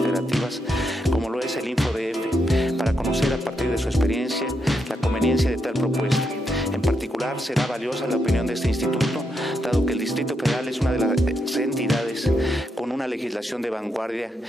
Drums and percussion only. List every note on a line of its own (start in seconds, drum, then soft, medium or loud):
0.16 cabasa medium
0.33 snare loud
0.33 closed hi-hat medium
0.33 cabasa soft
0.52 cabasa soft
0.69 kick medium
0.69 closed hi-hat medium
0.88 cabasa medium
1.05 kick loud
1.05 closed hi-hat medium
1.05 cabasa soft
1.24 cabasa soft
1.42 closed hi-hat medium
1.60 cabasa medium
1.78 snare loud
1.78 closed hi-hat medium
1.78 cabasa soft
1.96 cabasa soft
2.14 closed hi-hat medium
2.32 cabasa medium
2.50 kick loud
2.50 closed hi-hat medium
2.50 cabasa soft
2.69 cabasa soft
2.86 kick loud
2.86 closed hi-hat medium
3.05 cabasa medium
3.22 snare loud
3.22 closed hi-hat medium
3.22 cabasa soft
3.41 cabasa soft
3.59 closed hi-hat medium
3.77 cabasa medium
3.95 kick loud
3.95 closed hi-hat medium
3.95 cabasa soft
4.13 cabasa soft
4.31 closed hi-hat medium
4.49 cabasa medium
4.67 snare loud
4.67 closed hi-hat medium
4.67 cabasa soft
4.86 cabasa soft
5.03 kick loud
5.03 closed hi-hat medium
5.22 cabasa medium
5.39 kick loud
5.39 closed hi-hat medium
5.39 cabasa soft
5.58 cabasa soft
5.76 closed hi-hat medium
5.94 cabasa medium
6.12 snare loud
6.12 closed hi-hat medium
6.12 cabasa soft
6.30 cabasa soft
6.48 closed hi-hat medium
6.66 cabasa medium
6.84 kick loud
6.84 closed hi-hat medium
6.84 cabasa soft
7.02 cabasa soft
7.20 closed hi-hat medium
7.39 cabasa medium
7.56 snare loud
7.56 closed hi-hat medium
7.56 cabasa soft
7.75 cabasa soft
7.92 closed hi-hat medium
8.11 cabasa soft
8.28 kick loud
8.28 closed hi-hat medium
8.28 cabasa soft
8.47 cabasa soft
8.64 kick loud
8.64 closed hi-hat medium
8.83 cabasa medium
9.01 snare loud
9.01 closed hi-hat medium
9.01 cabasa soft
9.19 cabasa soft
9.37 closed hi-hat medium
9.55 cabasa medium
9.73 kick loud
9.73 closed hi-hat medium
9.73 cabasa soft
9.92 cabasa soft
10.09 closed hi-hat medium
10.28 cabasa medium
10.45 snare loud
10.45 closed hi-hat medium
10.45 cabasa soft
10.64 cabasa soft
10.81 kick loud
10.81 closed hi-hat medium
11.00 cabasa soft
11.18 kick loud
11.18 closed hi-hat medium
11.18 cabasa soft
11.36 closed hi-hat soft
11.36 cabasa soft
11.54 closed hi-hat medium
11.72 cabasa medium
11.90 snare loud
11.90 closed hi-hat medium
11.90 cabasa soft
12.09 cabasa soft
12.26 kick loud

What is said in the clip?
federativas, como lo es el InfoDF, para conocer a partir de su experiencia la conveniencia de tal propuesta. En particular, será valiosa la opinión de este instituto, dado que el Distrito Federal es una de las entidades con una legislación de vanguardia